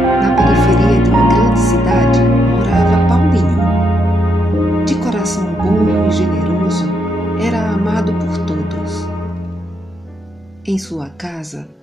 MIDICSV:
0, 0, Header, 1, 4, 480
1, 0, Start_track
1, 0, Key_signature, -4, "minor"
1, 0, Tempo, 732601
1, 253, Time_signature, 3, 2, 24, 8
1, 738, Tempo, 780234
1, 1218, Tempo, 834492
1, 2178, Tempo, 961538
1, 2658, Tempo, 1045296
1, 3618, Tempo, 1018676
1, 5816, End_track
2, 0, Start_track
2, 0, Title_t, "Grand piano"
2, 0, Program_c, 0, 0
2, 0, Control_c, 0, 64, 127
2, 0, Note_on_c, 0, 36, 40
2, 0, Note_on_c, 0, 60, 33
2, 0, Note_on_c, 0, 65, 34
2, 0, Note_on_c, 0, 77, 38
2, 0, Note_on_c, 0, 79, 57
2, 27, Note_off_c, 0, 79, 0
2, 27, Note_on_c, 0, 79, 55
2, 225, Note_off_c, 0, 65, 0
2, 226, Note_off_c, 0, 77, 0
2, 230, Note_off_c, 0, 36, 0
2, 241, Note_off_c, 0, 79, 0
2, 247, Note_on_c, 0, 80, 68
2, 257, Note_on_c, 0, 34, 38
2, 265, Control_c, 0, 64, 0
2, 268, Note_off_c, 0, 60, 0
2, 386, Control_c, 0, 64, 127
2, 710, Note_off_c, 0, 80, 0
2, 734, Note_on_c, 0, 56, 32
2, 746, Note_on_c, 0, 82, 61
2, 1197, Note_off_c, 0, 82, 0
2, 1217, Note_on_c, 0, 65, 33
2, 1219, Note_on_c, 0, 80, 53
2, 1220, Note_on_c, 0, 73, 33
2, 1493, Note_off_c, 0, 56, 0
2, 1660, Note_off_c, 0, 65, 0
2, 1661, Note_off_c, 0, 80, 0
2, 1662, Note_off_c, 0, 73, 0
2, 1663, Note_off_c, 0, 34, 0
2, 1681, Note_on_c, 0, 41, 32
2, 1688, Note_on_c, 0, 79, 49
2, 1696, Control_c, 0, 64, 0
2, 1787, Control_c, 0, 64, 127
2, 2157, Note_off_c, 0, 79, 0
2, 2174, Note_on_c, 0, 56, 26
2, 2179, Note_on_c, 0, 77, 36
2, 2638, Note_off_c, 0, 77, 0
2, 2655, Note_on_c, 0, 63, 24
2, 2656, Note_on_c, 0, 72, 24
2, 2949, Note_off_c, 0, 56, 0
2, 3126, Note_off_c, 0, 41, 0
2, 3126, Note_off_c, 0, 63, 0
2, 3127, Note_off_c, 0, 72, 0
2, 3143, Note_on_c, 0, 41, 23
2, 3143, Note_on_c, 0, 80, 32
2, 3159, Control_c, 0, 64, 0
2, 3172, Note_on_c, 0, 53, 23
2, 3205, Note_on_c, 0, 56, 22
2, 3238, Note_on_c, 0, 63, 26
2, 3262, Control_c, 0, 64, 127
2, 3270, Note_on_c, 0, 72, 25
2, 3303, Note_on_c, 0, 75, 24
2, 4791, Note_off_c, 0, 41, 0
2, 4791, Note_off_c, 0, 80, 0
2, 4821, Note_off_c, 0, 53, 0
2, 4854, Note_off_c, 0, 56, 0
2, 4888, Note_off_c, 0, 63, 0
2, 4921, Note_off_c, 0, 72, 0
2, 4955, Note_off_c, 0, 75, 0
2, 5816, End_track
3, 0, Start_track
3, 0, Title_t, "Viola section"
3, 0, Program_c, 1, 48
3, 14, Note_on_c, 1, 60, 36
3, 18, Note_on_c, 1, 65, 43
3, 241, Note_off_c, 1, 65, 0
3, 246, Note_off_c, 1, 60, 0
3, 248, Note_on_c, 1, 65, 47
3, 249, Note_on_c, 1, 61, 43
3, 485, Note_off_c, 1, 61, 0
3, 485, Note_off_c, 1, 65, 0
3, 494, Note_on_c, 1, 65, 39
3, 495, Note_on_c, 1, 61, 35
3, 731, Note_off_c, 1, 61, 0
3, 732, Note_off_c, 1, 65, 0
3, 739, Note_on_c, 1, 61, 41
3, 740, Note_on_c, 1, 65, 42
3, 972, Note_off_c, 1, 61, 0
3, 973, Note_off_c, 1, 65, 0
3, 981, Note_on_c, 1, 61, 40
3, 984, Note_on_c, 1, 65, 36
3, 1207, Note_off_c, 1, 65, 0
3, 1209, Note_off_c, 1, 61, 0
3, 1215, Note_on_c, 1, 65, 36
3, 1216, Note_on_c, 1, 61, 38
3, 1442, Note_off_c, 1, 65, 0
3, 1443, Note_off_c, 1, 61, 0
3, 1448, Note_on_c, 1, 61, 34
3, 1449, Note_on_c, 1, 65, 32
3, 1679, Note_off_c, 1, 61, 0
3, 1680, Note_off_c, 1, 65, 0
3, 1685, Note_on_c, 1, 63, 39
3, 1686, Note_on_c, 1, 56, 39
3, 1921, Note_off_c, 1, 63, 0
3, 1922, Note_off_c, 1, 56, 0
3, 1931, Note_on_c, 1, 56, 28
3, 1932, Note_on_c, 1, 63, 30
3, 2176, Note_off_c, 1, 56, 0
3, 2176, Note_off_c, 1, 63, 0
3, 2181, Note_on_c, 1, 56, 32
3, 2181, Note_on_c, 1, 63, 33
3, 2407, Note_off_c, 1, 56, 0
3, 2407, Note_off_c, 1, 63, 0
3, 2415, Note_on_c, 1, 56, 29
3, 2415, Note_on_c, 1, 63, 26
3, 2655, Note_off_c, 1, 56, 0
3, 2655, Note_off_c, 1, 63, 0
3, 2665, Note_on_c, 1, 56, 25
3, 2665, Note_on_c, 1, 63, 25
3, 2899, Note_off_c, 1, 63, 0
3, 2900, Note_off_c, 1, 56, 0
3, 2908, Note_on_c, 1, 56, 23
3, 2908, Note_on_c, 1, 63, 22
3, 3142, Note_off_c, 1, 63, 0
3, 3143, Note_off_c, 1, 56, 0
3, 3147, Note_on_c, 1, 63, 29
3, 3148, Note_on_c, 1, 56, 31
3, 4795, Note_off_c, 1, 63, 0
3, 4797, Note_off_c, 1, 56, 0
3, 5816, End_track
4, 0, Start_track
4, 0, Title_t, "Cello section"
4, 0, Program_c, 2, 48
4, 0, Note_on_c, 2, 48, 51
4, 198, Note_off_c, 2, 48, 0
4, 253, Note_on_c, 2, 46, 54
4, 680, Note_off_c, 2, 46, 0
4, 743, Note_on_c, 2, 46, 42
4, 1163, Note_off_c, 2, 46, 0
4, 1227, Note_on_c, 2, 46, 47
4, 1632, Note_off_c, 2, 46, 0
4, 1689, Note_on_c, 2, 41, 50
4, 2120, Note_off_c, 2, 41, 0
4, 2183, Note_on_c, 2, 41, 35
4, 2601, Note_off_c, 2, 41, 0
4, 2659, Note_on_c, 2, 41, 35
4, 3090, Note_off_c, 2, 41, 0
4, 3146, Note_on_c, 2, 41, 33
4, 4794, Note_off_c, 2, 41, 0
4, 5816, End_track
0, 0, End_of_file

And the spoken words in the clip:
na periferia de uma grande cidade, morava Paulinho. De coração bom e generoso, era amado por todos. Em sua casa